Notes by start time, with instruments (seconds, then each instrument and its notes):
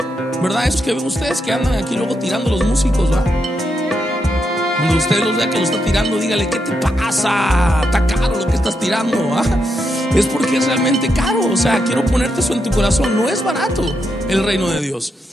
Already playing: kora C3 G3 C4
0.00 kora E4, cross-stick, cabasa
0.18 kora C3
0.32 kora E3, cabasa
0.52 cabasa
0.65 analog synth bass C2, kick, cabasa
0.99 cabasa
1.16 kora E3, kick, cabasa
1.30 kora E4, cross-stick, cabasa
1.48 kora C3
1.63 analog synth bass G1, kick, cabasa
1.81 kora A#3, cabasa
1.95 kora G3, cabasa
2.28 kora C4, cabasa
2.46 kora G3, kick, cabasa
2.61 analog synth bass G1, kora E4, cross-stick, cabasa
2.93 kora C4, cabasa
3.12 kora A#3, cabasa
3.26 analog synth bass F1, kora F3, cello C4, kick, cabasa
3.44 claves
3.58 kora C4, cello D#4, cabasa
3.78 cabasa
3.91 kora G#3, cello F4, cross-stick, cabasa
4.23 analog synth bass C2, kora F3, cello F4, kick, cabasa
4.42 cabasa
4.57 kora F4, cabasa
4.89 kora C3, kick, cabasa
5.08 cabasa
5.22 kora F4, cross-stick, cabasa
5.40 kora C3
5.55 kora F3, cello D#4, cabasa
5.73 cabasa, claves
5.87 analog synth bass F1, kick, cabasa
6.05 claves
6.21 cabasa
6.38 kora F3, kick, cabasa
6.53 kora F4, cross-stick, cabasa
6.71 kora C3
6.85 analog synth bass C2, kick, cabasa
7.03 kora A#3, cabasa
7.18 kora G#3, cabasa
7.49 analog synth bass A#1, kora C4, cabasa
7.68 kora G#3, kick, cabasa
7.83 kora F4, cross-stick, cabasa, claves
8.15 analog synth bass F1, kora C4, cabasa
8.34 kora A#3, cabasa
8.48 analog synth bass C2, kora E3, kick, cabasa
8.66 claves
8.81 cello G#3, kora C4, cabasa
8.99 cello A#3, cabasa
9.13 kora G3, cross-stick, cabasa
9.45 analog synth bass G1, kora E3, kick, cabasa
9.65 cabasa
9.78 cello C4, kora E4, cabasa
10.11 kora C3, kick, cabasa
10.30 cabasa
10.43 cello C4, kora E4, cross-stick, cabasa
10.62 kora C3
10.76 kora E3, cabasa
10.94 cabasa, claves
11.08 analog synth bass D#1, cello A#3, kick, cabasa
11.27 claves
11.42 cabasa
11.59 kora F3, kick, cabasa
11.74 kora F4, cross-stick, cabasa
11.92 kora C3
12.06 analog synth bass A#1, kick, cabasa
12.25 kora A#3, cabasa
12.39 kora G3, kick, cabasa
12.71 analog synth bass D#1, kora C4, cabasa
12.89 analog synth bass G1, kora G3, kick, cabasa
13.04 kora F4, cross-stick, cabasa, claves
13.37 kora C4, cabasa
13.55 kora A#3, cabasa
13.69 kora F3, impact, cabasa
13.87 claves
14.02 cello G#3, kora C4, cabasa
14.20 cello A#3, cabasa
14.35 kora G#3, cello C4, cabasa
14.67 kora F3, cabasa